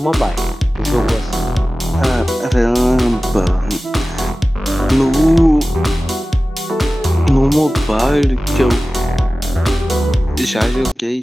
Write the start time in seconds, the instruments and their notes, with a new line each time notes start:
0.03 soft synth lead E4
0.14 detuned saw bass E1, kick, snare
0.37 synth stab G3 B3 E4 F#4, open hi-hat
0.61 kick
0.74 detuned saw bass G1
0.85 soft synth lead D4, open hi-hat
0.98 synth stab G3 B3 E4 F#4, soft synth lead D4
1.09 detuned saw bass E1, kick, snare
1.33 synth stab G3 B3 E4 F#4, open hi-hat
1.46 detuned saw bass E1
1.57 synth stab G3 B3 E4 F#4, kick
1.80 open hi-hat
1.93 detuned saw bass E2
2.04 soft synth lead G4, kick, snare
2.17 soft synth lead G4
2.28 synth stab G3 B3 E4 F#4, soft synth lead B4, open hi-hat
2.41 soft synth lead B4
2.52 kick
2.76 detuned saw bass E1, open hi-hat
2.99 kick, snare
3.12 detuned saw bass E1, synth stab G3 B3 E4 F#4
3.23 synth stab G3 B3 E4 F#4, open hi-hat
3.47 detuned saw bass E1, analog synth pad E3 G3 F#4, synth stab G3 B3 E4 F#4, kick
3.71 open hi-hat
3.84 soft synth lead E4
3.95 detuned saw bass E1, kick, snare
4.18 synth stab G3 B3 E4 F#4, open hi-hat
4.42 kick
4.55 detuned saw bass G1
4.66 soft synth lead D4, open hi-hat
4.79 synth stab G3 B3 E4 F#4, soft synth lead D4
4.90 detuned saw bass E1, kick, snare
5.03 soft synth lead E4
5.14 synth stab G3 B3 E4 F#4, soft synth lead E4, open hi-hat
5.27 detuned saw bass E1
5.38 synth stab G3 B3 E4 F#4, kick
5.61 open hi-hat
5.74 detuned saw bass E2, soft synth lead G4
5.85 soft synth lead G4, kick, snare
6.09 synth stab G3 B3 E4 F#4, open hi-hat
6.33 kick
6.57 open hi-hat
6.70 synth stab G3 B3 E4 F#4, soft synth lead A4
6.80 kick, snare
7.04 detuned saw bass E2, synth stab G3 B3 E4 F#4, open hi-hat
7.28 detuned saw bass E1, synth stab G3 B3 E4 F#4, kick
7.52 open hi-hat
7.65 soft synth lead E4
7.76 detuned saw bass E1, kick, snare
7.99 synth stab G3 B3 E4 F#4, open hi-hat
8.23 kick
8.36 detuned saw bass G1
8.47 soft synth lead D4, open hi-hat
8.60 synth stab G3 B3 E4 F#4, soft synth lead D4
8.71 detuned saw bass E1, kick, snare
8.95 synth stab G3 B3 E4 F#4, open hi-hat
9.08 detuned saw bass E1
9.18 synth stab G3 B3 E4 F#4, kick
9.42 open hi-hat
9.55 detuned saw bass E2
9.66 soft synth lead G4, kick, snare
9.79 soft synth lead G4
9.90 detuned saw bass D2, synth stab G3 B3 E4 F#4, soft synth lead B4, open hi-hat
10.03 soft synth lead B4
10.14 kick
10.27 detuned saw bass D2
10.37 open hi-hat
10.61 kick, snare
10.74 synth stab G3 B3 E4 F#4
10.85 detuned saw bass F#1, synth stab G3 B3 E4 F#4, open hi-hat